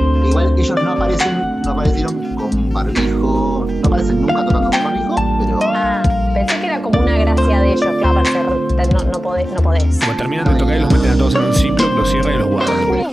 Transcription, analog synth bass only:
0, 0, Header, 1, 2, 480
1, 0, Start_track
1, 0, Tempo, 882353
1, 171, Time_signature, 4, 2, 24, 8
1, 7089, End_track
2, 0, Start_track
2, 0, Title_t, "Analog synth bass"
2, 0, Program_c, 0, 38
2, 0, Note_on_c, 0, 38, 102
2, 347, Note_off_c, 0, 38, 0
2, 534, Note_on_c, 0, 31, 102
2, 636, Note_off_c, 0, 31, 0
2, 774, Note_on_c, 0, 30, 50
2, 821, Note_off_c, 0, 30, 0
2, 893, Note_on_c, 0, 30, 96
2, 1100, Note_off_c, 0, 30, 0
2, 1253, Note_on_c, 0, 33, 50
2, 1300, Note_off_c, 0, 33, 0
2, 1373, Note_on_c, 0, 33, 89
2, 1580, Note_off_c, 0, 33, 0
2, 1613, Note_on_c, 0, 32, 95
2, 1853, Note_on_c, 0, 29, 87
2, 1861, Note_off_c, 0, 32, 0
2, 2060, Note_off_c, 0, 29, 0
2, 2093, Note_on_c, 0, 31, 101
2, 2300, Note_off_c, 0, 31, 0
2, 2451, Note_on_c, 0, 29, 88
2, 2555, Note_off_c, 0, 29, 0
2, 2693, Note_on_c, 0, 33, 48
2, 2741, Note_off_c, 0, 33, 0
2, 2814, Note_on_c, 0, 33, 89
2, 3020, Note_off_c, 0, 33, 0
2, 3173, Note_on_c, 0, 34, 47
2, 3221, Note_off_c, 0, 34, 0
2, 3290, Note_on_c, 0, 34, 82
2, 3498, Note_off_c, 0, 34, 0
2, 3772, Note_on_c, 0, 38, 95
2, 4187, Note_off_c, 0, 38, 0
2, 4374, Note_on_c, 0, 38, 94
2, 4477, Note_off_c, 0, 38, 0
2, 4614, Note_on_c, 0, 36, 48
2, 4661, Note_off_c, 0, 36, 0
2, 4732, Note_on_c, 0, 36, 89
2, 4939, Note_off_c, 0, 36, 0
2, 5092, Note_on_c, 0, 39, 49
2, 5140, Note_off_c, 0, 39, 0
2, 5213, Note_on_c, 0, 39, 89
2, 5420, Note_off_c, 0, 39, 0
2, 5692, Note_on_c, 0, 34, 85
2, 5899, Note_off_c, 0, 34, 0
2, 5933, Note_on_c, 0, 36, 116
2, 6140, Note_off_c, 0, 36, 0
2, 6289, Note_on_c, 0, 33, 102
2, 6394, Note_off_c, 0, 33, 0
2, 6414, Note_on_c, 0, 31, 50
2, 6461, Note_off_c, 0, 31, 0
2, 6533, Note_on_c, 0, 31, 92
2, 6740, Note_off_c, 0, 31, 0
2, 7014, Note_on_c, 0, 36, 49
2, 7061, Note_off_c, 0, 36, 0
2, 7089, End_track
0, 0, End_of_file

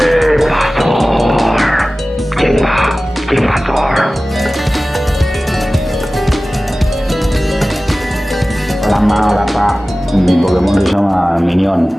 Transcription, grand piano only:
0, 0, Header, 1, 2, 480
1, 0, Start_track
1, 0, Tempo, 394737
1, 978, Time_signature, 4, 2, 24, 8
1, 13290, End_track
2, 0, Start_track
2, 0, Title_t, "Grand piano"
2, 0, Program_c, 0, 0
2, 0, Control_c, 0, 64, 127
2, 0, Note_on_c, 0, 54, 66
2, 0, Note_on_c, 0, 58, 64
2, 0, Note_on_c, 0, 61, 64
2, 0, Note_on_c, 0, 63, 74
2, 924, Note_off_c, 0, 54, 0
2, 935, Note_off_c, 0, 58, 0
2, 947, Note_off_c, 0, 61, 0
2, 951, Note_on_c, 0, 51, 75
2, 959, Note_off_c, 0, 63, 0
2, 974, Note_on_c, 0, 56, 64
2, 996, Control_c, 0, 64, 0
2, 997, Note_on_c, 0, 59, 64
2, 1020, Note_on_c, 0, 63, 76
2, 1214, Control_c, 0, 64, 127
2, 2611, Note_off_c, 0, 51, 0
2, 2622, Note_off_c, 0, 56, 0
2, 2634, Note_off_c, 0, 59, 0
2, 2645, Note_on_c, 0, 51, 52
2, 2646, Note_off_c, 0, 63, 0
2, 2657, Note_on_c, 0, 56, 46
2, 2669, Note_on_c, 0, 59, 46
2, 2680, Note_on_c, 0, 63, 60
2, 2860, Note_on_c, 0, 49, 66
2, 2882, Note_on_c, 0, 54, 62
2, 2892, Note_off_c, 0, 51, 0
2, 2897, Note_off_c, 0, 56, 0
2, 2903, Note_off_c, 0, 59, 0
2, 2905, Note_on_c, 0, 58, 62
2, 2909, Note_off_c, 0, 63, 0
2, 2912, Control_c, 0, 64, 0
2, 2928, Note_on_c, 0, 61, 73
2, 3139, Control_c, 0, 64, 127
2, 4290, Note_off_c, 0, 49, 0
2, 4301, Note_off_c, 0, 54, 0
2, 4313, Note_off_c, 0, 58, 0
2, 4317, Note_on_c, 0, 49, 52
2, 4324, Note_off_c, 0, 61, 0
2, 4329, Note_on_c, 0, 54, 51
2, 4340, Note_on_c, 0, 58, 51
2, 4351, Note_on_c, 0, 63, 58
2, 4766, Note_off_c, 0, 49, 0
2, 4784, Note_on_c, 0, 49, 68
2, 4807, Note_on_c, 0, 53, 60
2, 4813, Note_off_c, 0, 54, 0
2, 4819, Note_off_c, 0, 58, 0
2, 4825, Note_off_c, 0, 63, 0
2, 4829, Note_on_c, 0, 56, 64
2, 4831, Control_c, 0, 64, 0
2, 4852, Note_on_c, 0, 61, 78
2, 5015, Control_c, 0, 64, 127
2, 6682, Note_off_c, 0, 49, 0
2, 6694, Note_off_c, 0, 53, 0
2, 6705, Note_off_c, 0, 56, 0
2, 6706, Note_on_c, 0, 54, 69
2, 6717, Note_off_c, 0, 61, 0
2, 6730, Note_on_c, 0, 58, 66
2, 6752, Note_on_c, 0, 61, 64
2, 6753, Control_c, 0, 64, 0
2, 6775, Note_on_c, 0, 63, 72
2, 6997, Control_c, 0, 64, 127
2, 8603, Note_off_c, 0, 54, 0
2, 8615, Note_off_c, 0, 58, 0
2, 8627, Note_off_c, 0, 61, 0
2, 8631, Note_on_c, 0, 51, 73
2, 8638, Note_off_c, 0, 63, 0
2, 8653, Note_on_c, 0, 56, 62
2, 8672, Control_c, 0, 64, 0
2, 8676, Note_on_c, 0, 59, 61
2, 8698, Note_on_c, 0, 63, 75
2, 8917, Control_c, 0, 64, 127
2, 10290, Note_off_c, 0, 51, 0
2, 10302, Note_off_c, 0, 56, 0
2, 10314, Note_off_c, 0, 59, 0
2, 10325, Note_off_c, 0, 63, 0
2, 10326, Note_on_c, 0, 51, 53
2, 10337, Note_on_c, 0, 56, 47
2, 10349, Note_on_c, 0, 59, 46
2, 10359, Note_on_c, 0, 63, 58
2, 10541, Note_on_c, 0, 49, 64
2, 10564, Note_on_c, 0, 54, 62
2, 10572, Note_off_c, 0, 51, 0
2, 10577, Note_off_c, 0, 56, 0
2, 10583, Note_off_c, 0, 59, 0
2, 10586, Note_on_c, 0, 58, 62
2, 10589, Note_off_c, 0, 63, 0
2, 10591, Control_c, 0, 64, 0
2, 10609, Note_on_c, 0, 61, 73
2, 10838, Control_c, 0, 64, 127
2, 11970, Note_off_c, 0, 49, 0
2, 11982, Note_off_c, 0, 54, 0
2, 11994, Note_off_c, 0, 58, 0
2, 11999, Note_on_c, 0, 49, 51
2, 12005, Note_off_c, 0, 61, 0
2, 12010, Note_on_c, 0, 54, 51
2, 12022, Note_on_c, 0, 58, 53
2, 12033, Note_on_c, 0, 63, 57
2, 12447, Note_off_c, 0, 49, 0
2, 12465, Note_on_c, 0, 49, 71
2, 12488, Note_on_c, 0, 53, 61
2, 12494, Note_off_c, 0, 54, 0
2, 12500, Note_off_c, 0, 58, 0
2, 12506, Note_off_c, 0, 63, 0
2, 12511, Note_on_c, 0, 56, 63
2, 12512, Control_c, 0, 64, 0
2, 12534, Note_on_c, 0, 61, 79
2, 12721, Control_c, 0, 64, 127
2, 13290, Note_off_c, 0, 49, 0
2, 13290, Note_off_c, 0, 53, 0
2, 13290, Note_off_c, 0, 56, 0
2, 13290, Note_off_c, 0, 61, 0
2, 13290, End_track
0, 0, End_of_file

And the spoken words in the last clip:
Tipator, tipa, tipator. Lama, lapa. Mi Pokémon se llama Minion.